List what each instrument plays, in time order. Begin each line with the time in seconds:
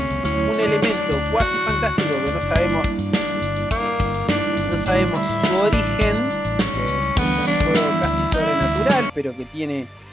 Already playing: tine electric piano D3 F#3 A3 C#4, tenor saxophone C#4
0.10 fretless electric bass C#2, closed hi-hat
0.23 fretless electric bass D2, tine electric piano F#3 A3 E4 C#5, tenor saxophone C#4, closed hi-hat
0.39 closed hi-hat
0.54 closed hi-hat
0.63 tenor saxophone D4
0.68 fretless electric bass D3, closed hi-hat
0.82 tenor saxophone D4, snare
0.97 closed hi-hat
1.11 fretless electric bass D2, closed hi-hat
1.26 closed hi-hat
1.40 tenor saxophone F#4, kick, closed hi-hat
1.54 closed hi-hat
1.69 fretless electric bass D2, closed hi-hat
1.84 closed hi-hat
1.98 fretless electric bass D3, tenor saxophone D4, snare
2.12 closed hi-hat
2.26 fretless electric bass D2, closed hi-hat
2.41 fretless electric bass F#1, closed hi-hat
2.54 fretless electric bass G1, tine electric piano G3 A#3 D4 E4, tenor saxophone D4, kick, closed hi-hat
2.70 closed hi-hat
2.84 kick, closed hi-hat
2.99 fretless electric bass G2, closed hi-hat
3.13 tenor saxophone D4, snare
3.28 closed hi-hat
3.42 fretless electric bass G1, closed hi-hat
3.56 closed hi-hat
3.71 tenor saxophone A#3, kick, closed hi-hat
3.85 closed hi-hat
4.00 fretless electric bass G1, kick, closed hi-hat
4.14 closed hi-hat
4.28 fretless electric bass G2, tine electric piano G3 A#3 D4 D#4, tenor saxophone D4, snare
4.35 tine electric piano E4
4.43 closed hi-hat
4.57 fretless electric bass G1, closed hi-hat
4.72 fretless electric bass G#1, closed hi-hat
4.85 fretless electric bass A1, tine electric piano D3 G3 A3 D#4, tenor saxophone D4, closed hi-hat
4.94 tine electric piano E4
5.00 closed hi-hat
5.15 tenor saxophone E4, closed hi-hat
5.29 fretless electric bass A2, closed hi-hat
5.43 snare
5.58 closed hi-hat
5.73 fretless electric bass A1, tenor saxophone D4, kick, closed hi-hat
5.87 closed hi-hat
6.01 fretless electric bass A1, kick, closed hi-hat
6.15 fretless electric bass A2, closed hi-hat
6.30 closed hi-hat
6.45 fretless electric bass A1, closed hi-hat
6.59 tenor saxophone C#4, snare
6.74 fretless electric bass A1, closed hi-hat
6.88 fretless electric bass C#2, closed hi-hat
7.02 closed hi-hat
7.15 fretless electric bass D2, tine electric piano E3 G3 B3 D4, tenor saxophone B3, kick, crash
7.46 tenor saxophone D4, closed hi-hat
7.60 fretless electric bass D3, kick
7.74 tenor saxophone E4, snare, closed hi-hat, tambourine
8.03 fretless electric bass D2, closed hi-hat
8.18 closed hi-hat
8.32 tenor saxophone E4, kick, closed hi-hat
8.61 fretless electric bass D2, closed hi-hat
8.76 closed hi-hat
8.89 fretless electric bass D3, tenor saxophone C#4, snare, closed hi-hat, tambourine